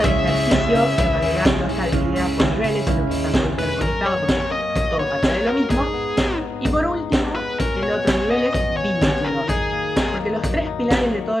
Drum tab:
RD |x-x-x-x-|--------|--------|--------|
HH |popopopo|xoxoxoxo|x-x-x-x-|x-x-x-x-|
SD |--o---o-|--o---o-|--o---o-|--o---o-|
BD |o-o-o-o-|o-o-o-o-|o-o-o-o-|o-o-o-o-|

RD |--------|--------|
HH |x-x-x-x-|x-x-x-x-|
SD |--o---o-|--o---o-|
BD |o-o-o-o-|o-o-o-o-|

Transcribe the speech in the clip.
de ejercicios que en realidad no está dividida por niveles, sino que está todo interconectado porque es como todo parte de lo mismo. Y por último, el otro nivel es vínculos. Porque los tres pilares de todo